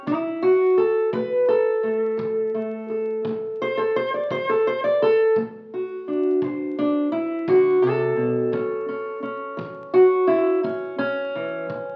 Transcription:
0.07 D3 E4, kick
0.42 F#4
0.78 A4
1.13 A3 B4, kick
1.49 A4
1.83 A3
2.17 D3, kick
2.54 A3
2.90 A4
3.25 A3, kick
3.62 C5
3.77 A4
3.96 C5
4.14 D5
4.31 D3 C5, kick
4.49 A4
4.67 C5
4.84 D5
5.02 A4
5.36 A3, kick
5.74 F#4
6.08 D4
6.42 D3 C5, kick
6.79 D4
7.12 E4
7.48 D3 F#4, kick
7.82 C3 A4
8.16 B2
8.52 A2 C#4, kick
8.88 C#4
9.23 C#4
9.57 E3, kick
9.94 F#4
10.27 E4
10.63 A2 C#4, kick
10.98 C#4
11.35 E3
11.70 E3, kick

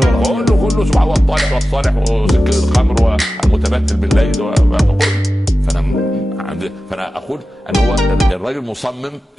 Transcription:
Already playing: G3 C4 D#4 A#4 C5
0.02 C2 A#3 A#4, kick, closed hi-hat
0.25 closed hi-hat
0.43 G3 A#3
0.47 G1 D4 A4, kick, closed hi-hat
0.51 D5
0.70 closed hi-hat
0.93 G1, kick, closed hi-hat
1.16 G1, kick, closed hi-hat
1.38 clap, closed hi-hat
1.61 closed hi-hat
1.84 G1, closed hi-hat
2.06 closed hi-hat
2.25 F#3 C4
2.29 D2 D4 A4, kick, closed hi-hat
2.33 D5
2.52 open hi-hat
2.75 C2, kick, closed hi-hat
2.97 D2, kick, closed hi-hat
3.20 clap, closed hi-hat
3.43 D2, kick, closed hi-hat
3.66 closed hi-hat
3.88 closed hi-hat
4.08 G1 G3 A#3, kick, closed hi-hat
4.12 D4 A4
4.16 D5
4.34 closed hi-hat
4.57 A#1, kick, closed hi-hat
4.79 G2, kick, closed hi-hat
5.02 clap, closed hi-hat
5.25 closed hi-hat
5.47 G1, closed hi-hat
5.70 closed hi-hat
5.90 G3 C4
5.94 D#4 A#4
5.98 C5
7.70 G3 A#3
7.74 G1 D4 G4 G5, kick, closed hi-hat
7.79 D5
7.97 A#4 A#5, closed hi-hat
8.20 G1 G4 G5, kick, closed hi-hat

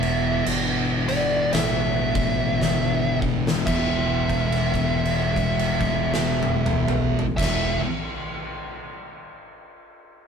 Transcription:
Already playing: E1 E2 B2 E3 E5
0.03 crash
0.46 G1, crash
1.08 E2 B2 E3 D5, crash
1.53 A1 E5, snare, crash
2.15 kick, crash
2.59 G1, snare
3.22 kick
3.47 snare
3.65 E1 E2 B2 E3 E5, kick, crash
4.29 kick, crash
4.52 crash
4.74 kick, crash
5.05 crash
5.36 kick, crash
5.59 crash
5.80 kick, crash
6.14 snare
6.43 high tom
6.66 mid tom
6.88 mid tom
7.19 floor tom
7.36 E1 E2 B2 E3 E5, kick, crash
7.41 snare

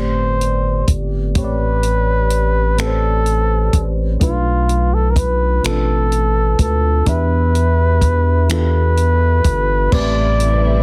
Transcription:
Already playing: G1 A2 A3 C4 G4 B4 C5 D5
0.41 closed hi-hat
0.88 G1, kick, closed hi-hat
1.35 A1 A2 A3 C4 G4 B4 C#5, kick, closed hi-hat
1.44 D5
1.83 closed hi-hat
2.30 closed hi-hat
2.77 A2 A3 C4 G4 A4 B4, finger snap, closed hi-hat
2.87 C5
3.26 closed hi-hat
3.73 A1, kick, closed hi-hat
4.19 B1 B2 A3 D4 F4 B4, kick, closed hi-hat
4.69 closed hi-hat
4.94 A4
5.10 A#4
5.16 B4, kick, closed hi-hat
5.63 A1 B2 A3 C4 F4 A4 B4, finger snap, closed hi-hat
5.71 D4
6.12 closed hi-hat
6.59 D2 A4, kick, closed hi-hat
7.05 E2 E3 B3 D4 G4 B4 E5, kick, closed hi-hat
7.55 closed hi-hat
8.01 kick, closed hi-hat
8.49 E3 B3 D4 F4 A4 B4, finger snap, closed hi-hat
8.58 G4
8.97 closed hi-hat
9.44 G1, kick, closed hi-hat
9.91 A1 A2 C3 G3 A3 C4 E4 G4 B4 D5, kick, crash
10.40 closed hi-hat

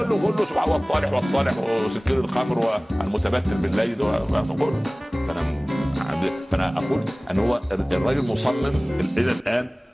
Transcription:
Already playing: D3 F#3 G3 B3
0.09 G3 D4 F#4, muted fingered electric bass stroke, open hi-hat, tambourine
0.24 E3 D4
0.37 B3, muted clean electric guitar stroke, snare, clap, closed hi-hat, tambourine
0.53 D4, muted fingered electric bass stroke, muted clean electric guitar stroke
0.65 E2 G3 D4 F#4, kick, closed hi-hat, tambourine
0.81 E4, muted clean electric guitar stroke
0.94 G2 D4, kick, closed hi-hat, tambourine
1.10 muted clean electric guitar stroke
1.21 D3 F#3 G3 B3 D4 E4 F#4, open hi-hat, tambourine
1.37 F2, muted clean electric guitar stroke
1.49 snare, clap, closed hi-hat, tambourine
1.66 D4, muted clean electric guitar stroke
1.77 G3 D4 F#4, open hi-hat, tambourine
1.94 muted clean electric guitar stroke
2.05 E2 D3 F#3 G3 B3, kick, closed hi-hat, tambourine
2.33 G3 D4 F#4, muted fingered electric bass stroke, open hi-hat, tambourine
2.49 E3
2.61 muted clean electric guitar stroke, snare, clap, closed hi-hat, tambourine
2.77 muted fingered electric bass stroke, muted clean electric guitar stroke
2.89 E2 G3 D4 F#4, kick, closed hi-hat, tambourine
3.05 muted clean electric guitar stroke, closed hi-hat
3.17 F2, kick, closed hi-hat, tambourine
3.34 muted clean electric guitar stroke
3.45 D3 F#3 G3 B3 D4 F#4, kick, open hi-hat, tambourine
3.61 E2, muted clean electric guitar stroke
3.72 snare, clap, closed hi-hat, tambourine
3.90 muted clean electric guitar stroke
4.00 D2 G3 D4 F#4, open hi-hat, tambourine
4.17 G#1, muted clean electric guitar stroke
4.29 A1 C#3 E3 G3 C4, kick, closed hi-hat, tambourine
4.44 closed hi-hat
4.57 C#4 G4 C5, muted fingered electric bass stroke, open hi-hat, tambourine
4.73 A2 D4
4.84 C#4, muted clean electric guitar stroke, snare, clap, closed hi-hat, tambourine
5.01 D4, muted clean electric guitar stroke, muted fingered electric bass stroke
5.13 C2 C#4 G4 C5, kick, closed hi-hat, tambourine
5.28 E4, muted clean electric guitar stroke, closed hi-hat
5.40 D2 D4, kick, closed hi-hat, tambourine
5.58 muted clean electric guitar stroke
5.68 C#3 E3 G3 C4 C#4 E4 G4 C5, open hi-hat, tambourine
5.84 C#2, muted clean electric guitar stroke
5.94 snare, clap, closed hi-hat, tambourine
6.12 C#4, muted clean electric guitar stroke
6.23 C#4 G4 C5, open hi-hat, tambourine
6.40 muted clean electric guitar stroke
6.51 A1 C#3 E3 G3 C4, kick, closed hi-hat
6.79 C#4 G4 C5, muted fingered electric bass stroke, closed hi-hat, tambourine
6.95 A2
7.06 muted clean electric guitar stroke, snare, clap, closed hi-hat, tambourine
7.23 muted fingered electric bass stroke, muted clean electric guitar stroke
7.35 C2 C#4 G4 C5, kick, open hi-hat, tambourine
7.51 muted clean electric guitar stroke, closed hi-hat
7.62 kick, tambourine
7.79 C#2, muted clean electric guitar stroke
7.90 C2 C#3 E3 G3 C4 C#4 G4 C5, tambourine
8.06 A1, muted clean electric guitar stroke
8.17 A3 F#4, tambourine
8.34 A2, muted clean electric guitar stroke
8.46 C#4 G4 A4 C5, snare, tambourine
8.62 C#2 B3 G4, muted clean electric guitar stroke, snare
8.74 D2 E3 F#3 A3 C4, muted clean electric guitar stroke, kick, crash, tambourine
8.89 E4 F#4 C5
9.01 E3 F#3 A3 C4, muted clean electric guitar stroke, open hi-hat, ride, tambourine
9.16 F#2, muted clean electric guitar stroke
9.29 muted clean electric guitar stroke, snare, clap, hi-hat pedal, ride, tambourine

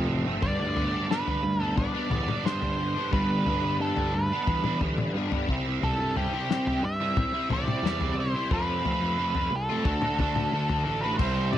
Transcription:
Already playing: F2 C3 F3 A3 C4
0.08 A1
0.25 G1 F3 A3 C4
0.42 G2 D3 G3 B3 D4 D5, kick, floor tom
0.59 D2
0.76 D3 G3 B3 D4, floor tom
0.92 G3 B3 D4
1.09 G2 D3 G3 B3 D4 B4, snare
1.26 G3 B3 D4, floor tom
1.43 D2, muted overdriven electric guitar stroke
1.60 G3 B3 D4 A4
1.78 D5, kick, floor tom, mid tom
1.94 G3 B3 D4
2.10 E2 D3 G3 B3 D4, floor tom, mid tom
2.28 mid tom
2.44 G2 D3 G3 B3 D4 C5, snare
2.61 G3 B3 D4, floor tom
2.96 G3 B3 D4
3.11 G2 D3 G3 B3 D4 B4, kick, floor tom
3.46 D3 G3 B3 D4, floor tom
3.62 G2 B3 D4
3.66 G3
3.80 G2 D3 G3 B3 D4 A4
3.97 G3 B3 D4, floor tom
4.13 D2 B4, muted overdriven electric guitar stroke
4.32 G3 B3 D4
4.47 E3, kick, floor tom
4.64 G3 B3 D4, mid tom
4.81 D3 G3 B3 D4, kick, floor tom
4.98 mid tom
5.14 G2 D3 G3 B3
5.18 D4
5.32 G3 B3 D4, floor tom
5.49 C2 C3 G3 C4 E4, kick
5.65 G3 C4 E4
5.81 C2 C3 G3 C4 A4, floor tom
5.85 E4
5.98 G2
6.15 C3 G3 C4 E4 G4, floor tom
6.32 G3 C4 E4
6.50 C3 G3 C4 E4, snare
6.66 G3 C4 E4, floor tom
6.82 G2 E5, muted overdriven electric guitar stroke
7.01 G3 C4 E4
7.17 kick, floor tom, mid tom
7.33 G3 C4 E4
7.49 A1 C3 G3 C4 E4, floor tom, mid tom
7.53 D5
7.68 mid tom
7.83 E2 C3 G3 C4 E4, snare
7.99 G3 C4 E4, floor tom
8.20 C5
8.34 G3 C4 E4
8.51 F2 F3 A3 C4 F4 B4, kick, floor tom
8.85 F3 A3 C4 F4, floor tom
9.01 F2 A3 C4 F4
9.18 F3 A3 C4 F4
9.35 A3 C4 F4, floor tom
9.51 C2, muted overdriven electric guitar stroke
9.56 A4
9.70 A3 C4 F4
9.84 D2 D3 A3 D4 F#4, kick, floor tom
10.02 A3 D4 F#4, mid tom
10.19 D3 A3 D4 F#4, kick, floor tom
10.36 mid tom
10.52 D2 D3 A3 D4 F#4
10.69 A3 D4 F#4, floor tom
10.85 A1 A4
11.01 D4 F#4 B4
11.06 A3
11.18 C2 C3 G3 C5, kick, floor tom, crash
11.22 C4 E4
11.53 C3 G3 D5, mid tom

